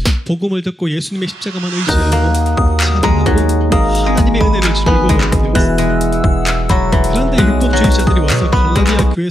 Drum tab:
CC |------------------------------------------------|x-----------------------------------------------|------------------------------------------------|------------------------------------------------|
HH |------------------------------------------------|x-----x-----x--x--------x-----x-----x--x--x-----|x-----x-----x-----------x-----------x-----x-----|x-----x-----x--x--------x-----x-----x--x--x-----|
CP |------------------------------------------------|------------------------x-----------------------|------------------------x--------------x--------|------------------------x-----------------------|
SD |o-----------------------------------------------|------------------------------------------------|------------------------------------------r-----|------------------------------------------------|
BD |o-----------------------------------------------|o-----------------o-----------o-----o-----------|o-----------o-----o-----------o-----o-----o-----|o-----------------o-----------o-----o-----------|

CC |------------------------------------------------|
HH |x-----x-----x-x-x-------x-----------x--x--x-----|
CP |------------------------x--------------x--------|
SD |------------------------------------------r-----|
BD |o-----------o-----o-----------o-----o-----o-----|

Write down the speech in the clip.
복음을 듣고 예수님의 십자가만 의지하고 자랑하고 하나님의 은혜를 즐거워하게 되었습니다. 그런데 율법주의자들이 와서 갈라디아 교회